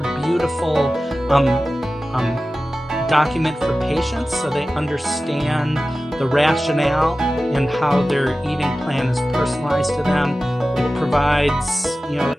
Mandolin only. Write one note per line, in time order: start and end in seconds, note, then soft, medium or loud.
0.03 0.13 B3 medium
0.03 0.13 F#4 medium
0.03 0.14 D#5 medium
0.03 0.14 B5 loud
0.75 0.85 B3 medium
0.75 0.85 E4 medium
0.75 0.85 B4 medium
0.75 0.85 G#5 loud
1.46 1.56 B3 medium
1.46 1.56 E4 medium
1.46 1.56 B4 medium
1.46 1.56 G#5 medium
2.18 2.27 A3 medium
2.18 2.28 E4 loud
2.18 2.28 C#5 medium
2.18 2.28 A5 medium
2.89 2.99 A3 medium
2.89 2.99 E4 medium
2.89 2.99 C#5 loud
2.89 3.00 A5 medium
3.61 3.71 B3 medium
3.61 3.71 F#4 medium
3.61 3.71 D#5 loud
3.61 3.71 B5 loud
4.32 4.42 B3 medium
4.32 4.42 F#4 loud
4.32 4.42 D#5 loud
4.32 4.43 B5 medium
5.04 5.14 B3 medium
5.04 5.14 E4 medium
5.04 5.14 B4 medium
5.04 5.14 G#5 medium
5.75 5.85 B3 medium
5.75 5.85 E4 medium
5.75 5.86 B4 loud
5.75 5.86 G#5 loud
6.47 6.57 B3 medium
6.47 6.57 E4 medium
6.47 6.57 B4 loud
6.47 6.57 G#5 loud
7.18 7.28 B3 medium
7.18 7.29 E4 medium
7.18 7.29 B4 medium
7.18 7.29 G#5 loud
7.90 8.00 B3 medium
7.90 8.00 F#4 medium
7.90 8.00 D#5 loud
7.90 8.01 B5 loud
8.62 8.72 B3 medium
8.62 8.72 F#4 medium
8.62 8.72 D#5 medium
8.62 8.72 B5 medium
9.33 9.43 B3 medium
9.33 9.43 F#4 medium
9.33 9.44 D#5 medium
9.33 9.44 B5 loud
10.04 10.14 B3 medium
10.04 10.15 F#4 loud
10.04 10.15 D#5 loud
10.04 10.15 B5 loud
10.76 10.86 B3 medium
10.76 10.86 F#4 medium
10.76 10.86 D#5 medium
10.76 10.87 B5 medium
11.48 11.58 B3 medium
11.48 11.58 F#4 medium
11.48 11.58 D#5 medium
11.48 11.58 B5 loud
12.19 12.29 B3 medium
12.19 12.29 E4 medium
12.19 12.29 B4 medium
12.19 12.29 G#5 loud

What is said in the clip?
beautiful um, um, document for patients so they understand the rationale and how their eating plan is personalized to them. It provides, you know,